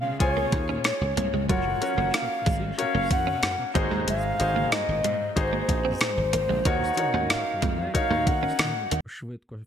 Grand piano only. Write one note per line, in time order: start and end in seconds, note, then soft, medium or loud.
0.00 1.51 C#3 medium
0.00 0.19 F4 medium
0.00 0.20 G#4 medium
0.00 0.20 C#5 medium
0.00 1.51 F5 medium
0.19 1.24 F4 medium
0.19 1.24 G#4 medium
0.19 1.24 C#5 medium
0.19 1.25 G#5 medium
1.49 1.75 F4 medium
1.49 1.75 F#4 medium
1.49 1.76 A#4 medium
1.49 1.76 C#5 medium
1.81 2.59 C#4 medium
1.81 2.60 F#4 medium
1.81 2.60 A#4 medium
1.81 2.60 C#5 medium
2.78 3.75 C#4 medium
2.78 3.73 F#4 medium
2.78 3.75 A#4 medium
2.78 3.76 C#5 medium
3.74 4.68 G#2 medium
3.74 4.27 D#4 medium
3.74 4.27 F#4 medium
3.74 4.27 G#4 medium
3.74 4.27 C5 medium
4.39 5.17 D#4 medium
4.39 5.18 F#4 medium
4.39 5.18 G#4 medium
4.39 5.18 C5 medium
5.36 6.40 D#4 medium
5.36 6.40 F#4 medium
5.36 6.41 G#4 medium
5.36 6.41 C5 medium
6.65 7.58 D#3 medium
6.65 6.91 D#4 medium
6.65 6.92 F#4 medium
6.65 6.92 A#4 medium
6.65 6.92 C#5 medium
6.97 7.75 D#4 medium
6.97 7.76 F#4 medium
6.97 7.76 A#4 medium
6.97 7.76 C#5 medium
7.94 8.98 D#4 medium
7.94 8.98 F#4 medium
7.94 8.98 A#4 medium
7.94 8.99 C#5 medium